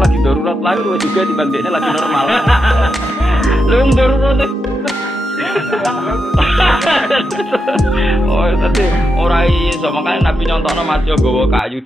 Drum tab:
HH |x---x---x---x-x-|x---x---x---x-x-|x---x---x---x-x-|
CP |----x-------x---|----x-------x---|----x-------x---|
SD |---r-------r----|---r-------r----|-----------r----|
BD |o---------o-----|o---------o-----|o------o--o---o-|